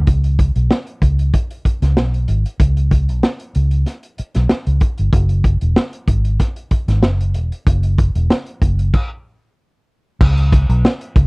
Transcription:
0.07 fingered electric bass C#2, kick, closed hi-hat
0.24 closed hi-hat
0.39 kick, closed hi-hat
0.56 fingered electric bass B1, closed hi-hat
0.71 snare
0.87 closed hi-hat
1.02 fingered electric bass C#2, kick, closed hi-hat
1.19 closed hi-hat
1.34 kick, closed hi-hat
1.51 closed hi-hat
1.65 muted fingered electric bass stroke, kick, closed hi-hat
1.82 fingered electric bass C#2, snare, closed hi-hat
1.97 fingered electric bass B1, snare
2.14 closed hi-hat
2.28 fingered electric bass G#1, closed hi-hat
2.46 closed hi-hat
2.60 fingered electric bass C#2, kick, closed hi-hat
2.77 closed hi-hat
2.91 kick, closed hi-hat
3.09 fingered electric bass B1, closed hi-hat
3.23 snare
3.40 closed hi-hat
3.55 fingered electric bass C#2, closed hi-hat
3.71 closed hi-hat
3.86 snare, closed hi-hat
4.03 closed hi-hat
4.18 muted fingered electric bass stroke, closed hi-hat
4.35 fingered electric bass B1, snare, closed hi-hat
4.49 muted fingered electric bass stroke, snare
4.67 fingered electric bass C#2, closed hi-hat
4.81 kick, closed hi-hat
4.98 fingered electric bass G1, closed hi-hat
5.13 fingered electric bass F#1, kick, closed hi-hat
5.29 closed hi-hat
5.44 kick, closed hi-hat
5.61 fingered electric bass E1, closed hi-hat
5.76 snare
5.93 closed hi-hat
6.08 fingered electric bass G#1, kick, closed hi-hat
6.25 closed hi-hat
6.40 kick, snare, closed hi-hat
6.56 closed hi-hat
6.71 muted fingered electric bass stroke, kick, closed hi-hat
6.88 fingered electric bass G#1, snare, closed hi-hat
7.03 fingered electric bass F#1, snare
7.20 closed hi-hat
7.34 fingered electric bass E1, closed hi-hat
7.52 closed hi-hat
7.67 fingered electric bass F#1, kick, closed hi-hat
7.83 closed hi-hat
7.98 kick, closed hi-hat
8.15 fingered electric bass E1, closed hi-hat
8.30 snare
8.46 closed hi-hat
8.62 fingered electric bass F#1, kick, closed hi-hat
8.79 closed hi-hat
8.94 kick, crash
10.21 fingered electric bass C#2, kick, crash
10.38 closed hi-hat
10.52 kick, closed hi-hat
10.69 fingered electric bass B1, closed hi-hat
10.85 snare
11.01 closed hi-hat
11.16 fingered electric bass C#2, kick, closed hi-hat

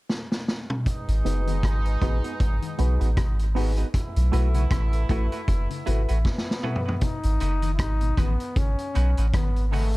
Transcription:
0.10 snare
0.32 snare
0.48 snare
0.70 mid tom
0.85 horn section G#3 B3 D#4, kick, closed hi-hat
1.08 sub bass G#1, closed hi-hat
1.24 sub bass F#1, clean electric guitar C#3 B3 D#4 F#4 B4, upright piano D#4 F#4 G#4 B4, closed hi-hat
1.46 clean electric guitar D#3 B3 D#4 F#4 B4, closed hi-hat
1.62 sub bass G#1, clean electric guitar C#3, kick, cross-stick, closed hi-hat
1.85 upright piano G#4 B4, closed hi-hat
2.01 sub bass A1, clean electric guitar B2 B3 D#4 F#4 B4, upright piano D#4 F#4 G#4 B4, kick, cross-stick, closed hi-hat
2.24 clean electric guitar B3 D#4 F#4 B4, closed hi-hat
2.40 sub bass G#1, kick, closed hi-hat
2.62 clean electric guitar D#3, closed hi-hat
2.78 sub bass B1, clean electric guitar C#3 B3 D#4 F#4 B4, upright piano D#4 F#4 G#4 B4, closed hi-hat
3.00 sub bass A1, clean electric guitar B3 D#4 F#4 B4, closed hi-hat
3.17 sub bass G#1, clean electric guitar B2, kick, cross-stick, closed hi-hat
3.39 closed hi-hat
3.55 clean electric guitar G#2 B3 D#4 F#4 B4, upright piano D#4 F#4 G#4 B4, open hi-hat
3.77 clean electric guitar B3 D#4 F#4 B4, closed hi-hat
3.94 horn section A3 B3 E4, kick, closed hi-hat
4.16 sub bass B1, closed hi-hat
4.32 sub bass B1, clean electric guitar B2 A3 E4 F#4 B4, upright piano E4 F#4 A4 B4, closed hi-hat
4.54 clean electric guitar C#3 A3 E4 F#4 B4, closed hi-hat
4.71 sub bass A1, clean electric guitar B2, kick, cross-stick, closed hi-hat
4.93 upright piano A4 B4, closed hi-hat
5.09 sub bass A1, clean electric guitar A2 A3 E4 F#4 B4, upright piano E4 F#4 A4 B4, kick, closed hi-hat
5.32 clean electric guitar A3 E4 F#4 B4, closed hi-hat
5.48 sub bass F#1, kick, closed hi-hat
5.70 clean electric guitar C#3, closed hi-hat
5.86 sub bass G#1, clean electric guitar B2 A3 E4 F#4 B4, upright piano E4 F#4 A4 B4, closed hi-hat
6.08 sub bass A1, clean electric guitar A3 E4 F#4 B4, closed hi-hat
6.25 trombone B3, kick, snare
6.38 snare
6.51 snare
6.63 clean electric guitar A3 E4 F#4 B4, upright piano E4 F#4 A4 B4, mid tom
6.76 floor tom
6.86 clean electric guitar A3 E4 F#4 B4, floor tom
7.01 clean electric guitar B2, trombone D#4, kick, closed hi-hat
7.23 sub bass G#1, closed hi-hat
7.40 sub bass F#1, clean electric guitar C#3 G#3 D#4 F#4 B4, upright piano D#4 F#4 G#4 B4, closed hi-hat
7.62 clean electric guitar D#3 G#3 D#4 F#4 B4, closed hi-hat
7.74 trombone E4
7.79 sub bass G#1, trombone D#4, kick, cross-stick, closed hi-hat
8.01 clean electric guitar B2, closed hi-hat
8.17 sub bass A1, clean electric guitar D#3 G#3 D#4 F#4 B4, trombone B3, upright piano D#4 F#4 G#4 B4, kick, cross-stick, closed hi-hat
8.39 upright piano G#4 B4, closed hi-hat
8.56 sub bass G#1, clean electric guitar C#3, trombone C#4, kick, closed hi-hat
8.79 closed hi-hat
8.94 sub bass B1, clean electric guitar B2 G#3 D#4 F#4 B4, upright piano D#4 F#4 G#4 B4, closed hi-hat
9.17 sub bass A1, clean electric guitar G#3 D#4 F#4 B4, closed hi-hat
9.29 trombone C#4
9.33 sub bass G#1, clean electric guitar D#3, trombone B3, kick, cross-stick, closed hi-hat
9.56 closed hi-hat
9.67 trombone B3
9.71 clean electric guitar C#3 G#3 D#4 F#4 B4, trombone A3, upright piano D#4 F#4 G#4 B4, open hi-hat
9.93 upright piano G#4 B4, closed hi-hat

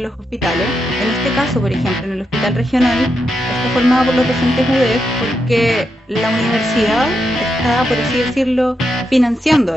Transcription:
0.42 distorted electric guitar E2 B2 E3
0.90 distorted electric guitar B2 F#3 B3
1.38 distorted electric guitar G2 D3
1.50 distorted electric guitar E2 B2
1.74 distorted electric guitar E2 B2
1.86 distorted electric guitar A2 E3
1.98 muted distorted electric guitar stroke
2.33 distorted electric guitar D3 A3
2.45 distorted electric guitar E2 B2
2.80 distorted electric guitar E3 B3 E4
3.04 distorted electric guitar E2 B2
3.16 distorted electric guitar E2 B2
3.28 distorted electric guitar B2 F#3 B3
3.76 distorted electric guitar E3 B3 E4
4.24 distorted electric guitar E2 B2 E3
4.72 distorted electric guitar B2 F#3 B3
5.21 distorted electric guitar G2 D3
5.33 distorted electric guitar E2 B2
5.56 distorted electric guitar E2 B2
5.68 distorted electric guitar A2 E3
5.80 muted distorted electric guitar stroke
6.16 distorted electric guitar A2 E3 A3
6.40 distorted electric guitar E2 B2
6.52 distorted electric guitar A2 E3 A3
6.88 distorted electric guitar G2 D3
6.99 distorted electric guitar A2 E3 A3
7.35 distorted electric guitar E3 B3 E4
7.59 distorted electric guitar E2 B2 E3
7.83 distorted electric guitar D3 A3 D4
8.08 distorted electric guitar B2 F#3 B3
8.80 distorted electric guitar B2 F#3 B3
9.52 distorted electric guitar B2 F#3 B3

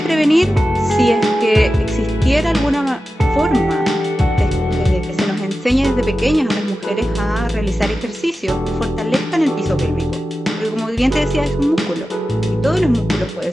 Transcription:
Already playing: tine electric piano E3 G3 D4 F#4 A4, string section E3 G3 A3 D4 F#5
0.10 closed hi-hat
0.24 closed hi-hat
0.42 analog synth bass G1, closed hi-hat
0.55 analog synth bass F#1, tine electric piano F#3 A3 E4 F#4 B4, string section F#3 E4 B4 G#5, clean electric guitar A4, kick, closed hi-hat
0.75 closed hi-hat
0.90 clean electric guitar G#4, closed hi-hat
1.07 closed hi-hat
1.23 snare, closed hi-hat
1.41 closed hi-hat
1.55 tine electric piano F#3 E4 G#4 A4 B4, clean electric guitar E4, kick, closed hi-hat
1.74 analog synth bass A1, kick, closed hi-hat
1.88 closed hi-hat
2.09 closed hi-hat
2.22 kick, closed hi-hat
2.40 closed hi-hat
2.55 snare, closed hi-hat
2.74 closed hi-hat
2.87 closed hi-hat
3.06 closed hi-hat
3.19 analog synth bass E1, tine electric piano E3 D4 G4 A4 F#5, string section E3 G3 D4 A4 F#5, clean electric guitar A4, kick, closed hi-hat
3.39 closed hi-hat
3.53 clean electric guitar G4, closed hi-hat
3.71 closed hi-hat
3.86 snare, closed hi-hat
4.04 closed hi-hat
4.18 tine electric piano E3 G3 D4 F#4 A4, clean electric guitar F#4, kick, closed hi-hat
4.38 analog synth bass F#1, kick, closed hi-hat
4.51 analog synth bass E1, closed hi-hat
4.71 snare, closed hi-hat
4.85 kick, closed hi-hat
5.03 closed hi-hat
5.19 snare, closed hi-hat
5.37 closed hi-hat
5.51 closed hi-hat
5.70 analog synth bass G1, closed hi-hat
5.83 analog synth bass F#1, tine electric piano F#3 E4 G#4 A4 B4, closed hi-hat
6.03 closed hi-hat
6.19 closed hi-hat
6.35 closed hi-hat
6.50 snare, closed hi-hat
6.68 closed hi-hat
6.82 tine electric piano F#3 E4 G#4 A4 B4, closed hi-hat
7.01 analog synth bass A1, closed hi-hat
7.15 closed hi-hat
7.36 closed hi-hat
7.49 closed hi-hat
7.67 closed hi-hat
7.82 snare, closed hi-hat
8.01 closed hi-hat
8.15 closed hi-hat
8.34 closed hi-hat
8.47 analog synth bass E1, tine electric piano E3 D4 F#4 G4 A4, closed hi-hat
8.66 closed hi-hat
8.82 closed hi-hat
8.98 closed hi-hat
9.14 snare, closed hi-hat
9.32 closed hi-hat
9.46 tine electric piano E3 D4 F#4 G4 A4, closed hi-hat
9.65 analog synth bass F#1, closed hi-hat
9.79 analog synth bass E1, closed hi-hat
10.00 closed hi-hat
10.13 closed hi-hat
10.31 closed hi-hat
10.46 snare, closed hi-hat
10.65 closed hi-hat
10.79 closed hi-hat
10.97 analog synth bass G1, closed hi-hat
11.10 analog synth bass F#1, tine electric piano F#3 E4 G#4 A4 B4, closed hi-hat
11.30 closed hi-hat
11.46 closed hi-hat
11.62 closed hi-hat
11.78 snare, closed hi-hat
11.96 closed hi-hat
12.10 tine electric piano F#3 E4 G#4 A4 B4, closed hi-hat
12.29 analog synth bass A1, closed hi-hat
12.43 closed hi-hat
12.64 closed hi-hat
12.77 closed hi-hat
12.95 closed hi-hat
13.10 snare, closed hi-hat
13.29 closed hi-hat
13.42 closed hi-hat

